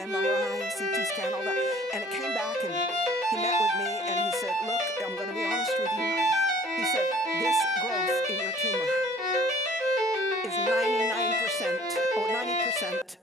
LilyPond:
\new Staff \with { instrumentName = "Violin" } { \time 4/4 \key g \major \tempo 4 = 93 g'16 c''16 b'16 e''16 g'16 e''16 d''16 c''16 g'16 c''16 b'16 e''16 g'16 e''16 d''16 c''16 | f'16 f''16 b'16 a''16 f'16 a''16 g''16 f''16 f'16 f''16 b'16 a''16 f''16 d''16 b'16 g'16 | e'16 fis''16 c''16 a''16 e'16 a''16 g''16 fis''16 e'16 fis''16 c''16 a''16 e'16 a''16 g''16 fis''16 | fis'16 c''16 d''16 e''16 d''16 b'16 c''16 b'16 fis'16 c''16 d''16 e''16 c''16 a'16 g'16 fis'16 |
\key d \dorian f'16 c''16 a'16 e''16 f'16 e''16 d''16 c''16 f'16 c''16 a'16 e''16 f'16 e''16 d''16 c''16 | }